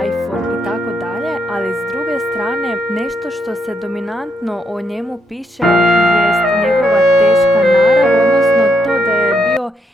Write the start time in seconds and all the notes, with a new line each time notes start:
Already playing: F2 A3 C4 F4 C5
0.32 A#2 A#3 C#4 F4
0.39 A#4
5.62 A#1 A#2 F5
6.44 D#5
6.64 C5
6.82 C#5
7.63 C5
8.03 A#3 C#4 F4 C#5
8.87 A#4
9.32 D#5